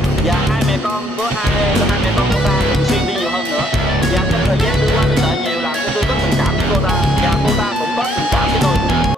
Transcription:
<<
  \new Staff \with { instrumentName = "Lead electric guitar" } { \time 4/4 \key cis \minor \tempo 4 = 105 r1 | b'4 fis''8 e''4~ e''16 d''16 cis''8. r16 | b'4 fis''8 e''8 cis''8 e''4 r8 | gis''4 b''8 a''8 gis''4 a''8 gis''8 | }
  \new Staff \with { instrumentName = "Distorted electric guitar" } { \clef bass \time 4/4 \key cis \minor cis,16 cis,16 cis,16 cis,16 cis,16 r4 r16 cis,8 fis,16 cis,16 a,16 b,16 | cis,16 cis,16 cis,16 cis,16 cis,16 r4 r16 cis,8 cis,16 cis,16 e,16 cis,16 | cis,16 cis,16 cis,16 cis,16 cis,16 r4 r16 cis,8 cis,16 cis,16 e,16 cis,16 | cis,16 cis,16 cis,16 cis,16 cis,16 r4 r16 cis,8 cis,16 cis,16 e,16 cis,16 | }
  \new Staff \with { instrumentName = "Distorted electric guitar" } { \clef bass \time 4/4 \key cis \minor cis,16 cis,16 cis,16 cis,16 cis,16 r4 r16 cis,8 fis,16 cis,16 a,16 b,16 | cis,16 cis,16 cis,16 cis,16 cis,16 r4 r16 cis,8 cis,16 cis,16 e,16 cis,16 | cis,16 cis,16 cis,16 cis,16 cis,16 r4 r16 cis,8 cis,16 cis,16 e,16 cis,16 | cis,16 cis,16 cis,16 cis,16 cis,16 r4 r16 cis,8 cis,16 cis,16 e,16 cis,16 | }
  \new Staff \with { instrumentName = "Distorted electric guitar" } { \clef bass \time 4/4 \key cis \minor cis,16 cis,16 cis,16 cis,16 cis,16 r4 r16 cis,8 fis,16 cis,16 a,16 b,16 | cis,16 cis,16 cis,16 cis,16 cis,16 r4 r16 cis,8 cis,16 cis,16 e,16 cis,16 | cis,16 cis,16 cis,16 cis,16 cis,16 r4 r16 cis,8 cis,16 cis,16 e,16 cis,16 | cis,16 cis,16 cis,16 cis,16 cis,16 r4 r16 cis,8 cis,16 cis,16 e,16 cis,16 | }
  \new Staff \with { instrumentName = "Picked electric bass" } { \clef bass \time 4/4 \key cis \minor cis,,16 cis,,16 cis,,16 cis,,16 cis,,16 r4 r16 cis,,8 fis,,16 cis,,16 a,,16 b,,16 | cis,,16 cis,,16 cis,,16 cis,,16 cis,,16 r4 r16 cis,,8 cis,,16 cis,,16 e,,16 cis,,16 | cis,,16 cis,,16 cis,,16 cis,,16 cis,,16 r4 r16 cis,,8 cis,,16 cis,,16 e,,16 cis,,16 | cis,,16 cis,,16 cis,,16 cis,,16 cis,,16 r4 r16 cis,,8 cis,,16 cis,,16 e,,16 cis,,16 | }
  \new DrumStaff \with { instrumentName = "Drums" } \drummode { \time 4/4 <cymc bd>16 bd16 <cymc bd>16 bd16 <cymc sn>8 cymc8 cymc8 <cymc bd>8 <cymc sn>16 bd16 <cymc bd>16 bd16 | <cymc bd>16 bd16 <cymc bd>16 bd16 <cymc sn>8 cymc8 cymc8 <cymc bd>8 <cymc sn>16 bd16 <cymc bd>16 bd16 | <cymc bd>16 bd16 <cymc bd>16 bd16 <cymc sn>8 cymc8 cymc8 <cymc bd>16 sn16 <cymc sn>16 bd16 <cymc bd>16 bd16 | <cymc bd>16 bd16 <cymc bd>16 bd16 <cymc sn>8 cymc8 cymc8 <cymc bd>16 sn16 <cymc sn>16 bd16 <cymc bd>16 bd16 | }
>>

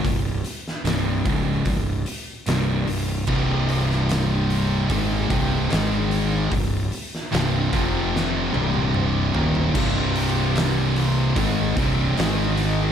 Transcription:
<<
  \new Staff \with { instrumentName = "Distorted electric guitar" } { \clef bass \time 4/4 \key c \minor \tempo 4 = 74 r1 | <c, g, c>2 <aes, ees aes>8 <c, g, c>8 <aes, ees aes>4 | <c, g,>8 r8 <c, g, c>8 <f, c f>4 <c, g, c>4 <ees, bes, ees>8 | <c, g, c>2 <aes, ees aes>8 <c, g, c>8 <aes, ees aes>4 | }
  \new Staff \with { instrumentName = "Distorted electric guitar" } { \clef bass \time 4/4 \key c \minor <c, g,>8 r8 <c, g, c>8 <des, aes, des>8 <c, g,>8 r8 <c, g, c>8 <c, g,>8 | <c, g, c>2 <aes, ees aes>8 <c, g, c>8 <aes, ees aes>4 | <c, g,>8 r8 <c, g, c>8 <f, c f>4 <c, g, c>4 <ees, bes, ees>8 | <c, g, c>2 <aes, ees aes>8 <c, g, c>8 <aes, ees aes>4 | }
  \new Staff \with { instrumentName = "Distorted electric guitar" } { \clef bass \time 4/4 \key c \minor <c, g,>8 r8 <c, g, c>8 <des, aes, des>8 <c, g,>8 r8 <c, g, c>8 <c, g,>8 | <c, g, c>2 <aes, ees aes>8 <c, g, c>8 <aes, ees aes>4 | <c, g,>8 r8 <c, g, c>8 <f, c f>4 <c, g, c>4 <ees, bes, ees>8 | <c, g, c>2 <aes, ees aes>8 <c, g, c>8 <aes, ees aes>4 | }
  \new Staff \with { instrumentName = "Fingered electric bass" } { \clef bass \time 4/4 \key c \minor c,,8 r8 c,,8 des,,8 c,,8 r8 c,,8 c,,8 | c,,2 aes,,8 c,,8 aes,,4 | c,,8 r8 c,,8 f,,4 c,,4 ees,,8 | c,,2 aes,,8 c,,8 aes,,4 | }
  \new DrumStaff \with { instrumentName = "Drums" } \drummode { \time 4/4 <hho bd>8 hho16 sn16 <hho sn>8 <hho bd>8 <hho bd>8 hho8 <hho sn>8 hho8 | <cymc bd>8 hho16 sn16 <hho sn>8 hho8 <hho bd>8 <hho bd>8 <hho sn>8 hho8 | <hho bd>8 hho16 sn16 <hho sn>8 <hho bd>8 sn8 tommh16 tommh16 toml8 tomfh16 tomfh16 | <cymc bd>8 hho8 <hho sn>8 hho8 <hho bd>8 <hho bd>8 <hho sn>8 hho8 | }
>>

